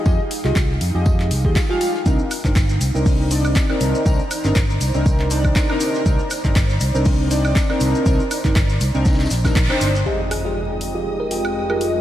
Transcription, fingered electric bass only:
X:1
M:4/4
L:1/16
Q:"Swing 16ths" 1/4=120
K:Fdor
V:1 name="Fingered electric bass" clef=bass
F,, z2 C,, C,,2 F,, F,,3 C,, E,, z4 | C,, z2 G,,, G,,,2 C,, C,,4- C,, z2 C,, z | C,, z2 G,,, G,,,2 C,, C,,4- C,, z4 | C,, z2 G,,, G,,,2 C,, C,,4- C,, z2 C,, z |
C,, z2 G,,, G,,,2 C,, C,,3 B,,,2 B,,, z G,,,2 | z16 |]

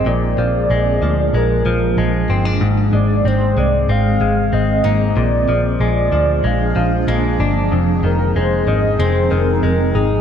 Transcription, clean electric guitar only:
X:1
M:4/4
L:1/16
Q:1/4=94
K:Bbmix
V:1 name="Clean electric guitar" clef=bass
B,,2 F,2 A,2 F,2 A,2 F,2 A,2 C D | A,,2 A,2 C2 A,2 C2 A,2 C2 E2 | B,,2 F,2 A,2 F,2 A,2 F,2 A,2 D2 | F,,2 E,2 A,2 E,2 A,2 E,2 A,2 E2 |]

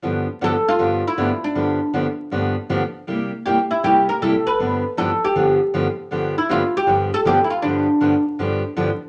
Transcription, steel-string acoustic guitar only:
X:1
M:4/4
L:1/16
Q:"Swing" 1/4=158
K:Gmix
V:1 name="Steel-string acoustic guitar"
[G,,D,F,B,DG]2 z2 [G,,D,F,B,DG] z3 [G,,D,F,B,DG]2 z2 [G,,D,F,B,DG] z3 | [G,,D,F,B,DG]2 z2 [G,,D,F,B,DG] z3 [G,,D,F,B,DG]2 z2 [G,,D,F,B,DG] z3 | [C,G,_B,EG]2 z2 [C,G,B,EG] z3 [C,G,B,EG]2 z2 [C,G,B,EG] z3 | [G,,D,F,B,DG]2 z2 [G,,D,F,B,DG] z3 [G,,D,F,B,DG]2 z2 [G,,D,F,B,DG] z3 |
[G,,D,F,B,DG]2 z2 [G,,D,F,B,DG] z3 [G,,D,F,B,DG]2 z2 [G,,D,F,B,DG] z3 | [G,,D,F,B,DG]2 z2 [G,,D,F,B,DG] z3 [G,,D,F,B,DG]2 z2 [G,,D,F,B,DG] z3 |]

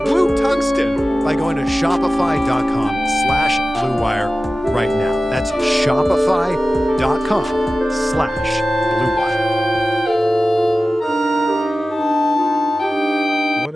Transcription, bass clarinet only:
X:1
M:3/4
L:1/8
Q:1/4=66
K:Dm
V:1 name="Bass clarinet" clef=bass
D,,2 D,,2 D,,2 | D,,2 D,,2 D,,2 | F,,2 F,,2 F,,2 | [K:Fmix] A,,2 A,,2 A,,2 |
G,,2 G,,2 G,,2 |]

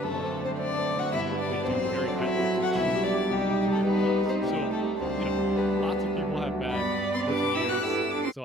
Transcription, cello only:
X:1
M:3/4
L:1/16
Q:1/4=109
K:G
V:1 name="Cello"
D,12 | F,8 G,4- | G,8 A,4 | G,8 F,2 z2 |
B,3 C D2 E F E2 D C |]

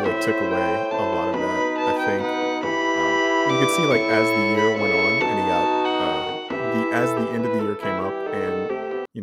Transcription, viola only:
X:1
M:3/4
L:1/8
Q:1/4=140
K:Em
V:1 name="Viola"
c4 c2 | B4 B2 | G6 | A4 A2 |
F6 | G2 A G B A | E G A2 G2 |]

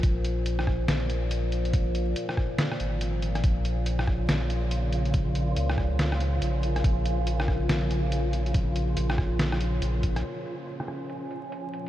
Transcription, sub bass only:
X:1
M:4/4
L:1/8
Q:"Swing 16ths" 1/4=141
K:Bbm
V:1 name="Sub bass" clef=bass
B,,,4 B,,,4- | B,,,2 z3 A,,,3 | B,,,4 B,,,4- | B,,,2 D,,4 B,,,2 |
B,,,4 B,,,4- | B,,,2 B,,,4 B,,,2 | z8 |]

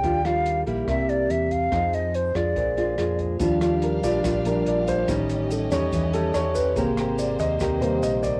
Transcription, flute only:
X:1
M:4/4
L:1/8
Q:1/4=143
K:Eb
V:1 name="Flute"
g f2 z =e d e f- | f e c d4 z | z8 | z8 |
z8 |]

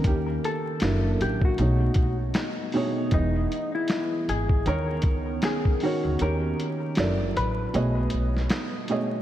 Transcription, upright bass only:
X:1
M:4/4
L:1/16
Q:"Swing 16ths" 1/4=78
K:B
V:1 name="Upright bass" clef=bass
D,,2 z2 F,,,2 =A,,,2 B,,,2 B,,,2 z4 | E,,,2 z4 G,,,2 D,,2 C,,2 z3 =D,, | D,,2 z2 F,,,2 =A,,,2 B,,,2 B,,,2 z4 |]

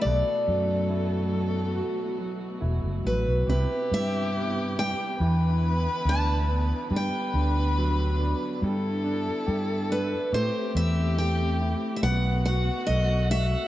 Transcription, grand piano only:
X:1
M:4/4
L:1/8
Q:1/4=70
K:Em
V:1 name="Grand piano"
B,, F, E F, F F, E F, | C, G, B, G, E, B, D B, | G, D F, D G, D G D | A, E A, E B, F A F |]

